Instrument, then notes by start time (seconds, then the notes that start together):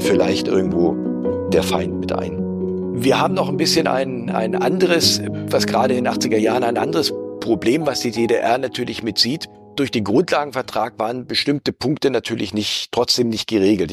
felt piano
Already playing: G#2 D#3 F#3 B3 D#4 C#5 D#5 F5
0.05 D#4 B4
0.25 B3
0.66 F#3
0.84 D#4
1.05 B3
1.25 F#2 B4
1.48 F#3
1.70 F#4
1.93 C#4
2.13 A#4
2.37 F#3
2.61 F#4
2.82 C#4
3.07 C#3
3.30 F#3
3.53 F#4
3.78 C#4
4.27 F#3
4.53 F#4
4.77 C#4
5.03 G#2
5.29 D#3
5.58 G#3
5.86 B3
6.16 D#4
6.45 F#4
6.78 G#4
7.10 B4
7.46 D#5
7.81 F#5
8.16 G#5